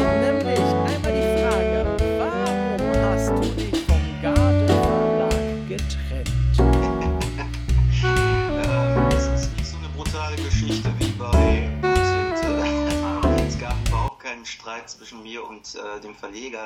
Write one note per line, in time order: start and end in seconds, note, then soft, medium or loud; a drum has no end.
0.00 0.37 A3 medium
0.00 0.39 C#4 medium
0.07 0.99 F#2 medium
0.40 0.85 F#3 medium
0.40 0.87 B3 medium
0.40 ride soft
0.56 0.85 E3 medium
0.56 0.85 A3 medium
0.56 0.86 C#4 medium
0.56 0.86 F#4 medium
0.56 hi-hat pedal medium
0.56 ride medium
0.88 snare soft
0.88 ride soft
1.03 1.79 C#2 medium
1.03 1.79 F#3 medium
1.03 1.80 A3 medium
1.03 kick soft
1.03 ride medium
1.20 snare soft
1.35 snare soft
1.51 cross-stick medium
1.51 hi-hat pedal medium
1.51 ride medium
1.83 1.97 F2 medium
1.83 1.97 E3 medium
1.83 1.98 G#3 medium
1.98 2.74 E2 medium
1.98 2.29 E3 medium
1.98 2.29 A3 medium
1.98 kick soft
1.98 ride medium
2.31 2.75 G3 medium
2.31 2.75 B3 medium
2.46 hi-hat pedal medium
2.46 ride medium
2.77 2.92 A#1 medium
2.77 3.38 A3 medium
2.77 3.37 C#4 medium
2.77 ride soft
2.93 3.69 A1 medium
2.93 kick soft
2.93 ride soft
3.27 3.40 G3 medium
3.27 3.40 B3 medium
3.27 3.40 C#4 medium
3.27 3.40 A4 medium
3.42 snare soft
3.42 hi-hat pedal medium
3.57 snare soft
3.73 muted upright bass stroke soft
3.73 snare medium
3.88 4.34 D2 medium
3.88 kick medium
3.88 crash medium
4.24 4.67 D4 medium
4.36 4.82 F#2 medium
4.36 kick soft
4.36 hi-hat pedal medium
4.36 ride medium
4.68 5.28 E3 medium
4.68 5.28 A3 medium
4.68 5.28 B3 medium
4.68 4.90 B3 medium
4.68 5.29 D4 medium
4.68 5.29 F#4 medium
4.68 snare medium
4.68 ride soft
4.83 5.29 E2 medium
4.83 kick soft
4.83 ride medium
4.88 5.65 A3 medium
5.31 5.77 D2 medium
5.31 kick soft
5.31 hi-hat pedal medium
5.31 ride medium
5.78 6.24 C#2 medium
5.78 kick soft
5.78 ride medium
6.26 6.72 B1 medium
6.26 kick soft
6.26 hi-hat pedal medium
6.26 ride medium
6.58 7.18 E3 medium
6.58 7.18 F#3 medium
6.58 7.18 A#3 medium
6.58 7.18 C#4 medium
6.58 7.18 F#4 medium
6.58 ride soft
6.73 7.19 F#1 medium
6.73 kick soft
6.73 ride medium
7.06 kick soft
7.21 7.67 A#1 medium
7.21 kick soft
7.21 hi-hat pedal medium
7.21 ride medium
7.54 ride soft
7.68 8.14 B1 medium
7.68 kick soft
7.68 ride medium
8.03 8.51 F#4 medium
8.16 8.33 A1 medium
8.16 kick soft
8.16 hi-hat pedal medium
8.16 ride medium
8.32 8.47 F#1 medium
8.48 8.62 D1 medium
8.48 8.70 D4 medium
8.63 9.09 B1 medium
8.63 kick soft
8.63 ride medium
8.68 9.45 C#4 medium
8.96 9.10 D3 medium
8.96 9.10 A3 medium
8.96 9.10 B3 medium
8.96 9.10 C#4 medium
8.96 9.10 F#4 medium
9.11 9.27 C#2 medium
9.11 kick soft
9.11 hi-hat pedal medium
9.11 ride medium
9.27 9.42 B1 medium
9.42 9.57 A1 medium
9.42 ride soft
9.58 10.04 D#2 medium
9.58 kick soft
9.58 ride medium
10.05 10.52 F2 medium
10.05 kick soft
10.05 hi-hat pedal soft
10.05 ride medium
10.37 snare soft
10.37 ride medium
10.53 10.83 A2 medium
10.70 snare medium
10.85 muted upright bass stroke soft
10.85 floor tom medium
11.00 11.47 G2 medium
11.00 snare medium
11.00 hi-hat pedal medium
11.32 11.47 D3 medium
11.32 11.47 F#3 medium
11.32 11.47 A3 medium
11.32 11.47 C#4 medium
11.32 11.47 E4 medium
11.32 kick medium
11.32 crash medium
11.48 11.94 D2 medium
11.48 kick soft
11.83 12.33 F#4 loud
11.95 12.25 F#2 medium
11.95 kick soft
11.95 hi-hat pedal medium
11.95 ride medium
12.28 muted upright bass stroke soft
12.32 12.50 E4 medium
12.42 12.89 C#2 medium
12.42 kick soft
12.42 ride medium
12.48 13.25 D4 medium
12.90 13.20 E2 medium
12.90 kick soft
12.90 hi-hat pedal medium
12.90 ride medium
13.22 13.37 D3 medium
13.22 13.37 F#3 medium
13.22 13.37 B3 medium
13.22 13.37 C4 medium
13.22 13.37 E4 medium
13.22 muted upright bass stroke soft
13.22 kick soft
13.22 ride soft
13.38 13.55 D2 medium
13.38 kick soft
13.38 ride medium
13.53 13.68 C2 medium
13.69 13.84 A1 medium
13.69 ride soft
13.86 14.08 A1 medium
13.86 kick soft
13.86 hi-hat pedal medium
13.86 ride medium